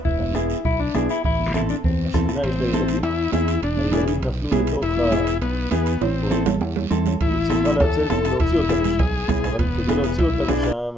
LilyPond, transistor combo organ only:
\new Staff \with { instrumentName = "Transistor combo organ" } { \time 4/4 \key a \minor \tempo 4 = 201 r1 | r1 | c'2 e'4 e'4 | d'4. r2 r8 |
e'2 b4 b4 | c'4. r2 r8 | e'2 a'4 a'4 | e'2 gis'4 gis'4 |
b2 e'4 d'4 | }